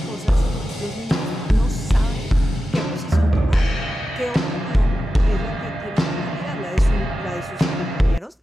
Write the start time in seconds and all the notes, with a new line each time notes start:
0.28 kick, open hi-hat
0.69 open hi-hat
1.09 snare, open hi-hat
1.50 kick, open hi-hat
1.91 kick, open hi-hat
2.31 kick, open hi-hat
2.74 snare
3.12 mid tom
3.33 floor tom
3.53 kick, crash
4.34 snare, crash
4.75 kick
5.15 kick, crash
5.96 snare, crash
6.78 kick, crash
7.59 snare, crash
8.00 kick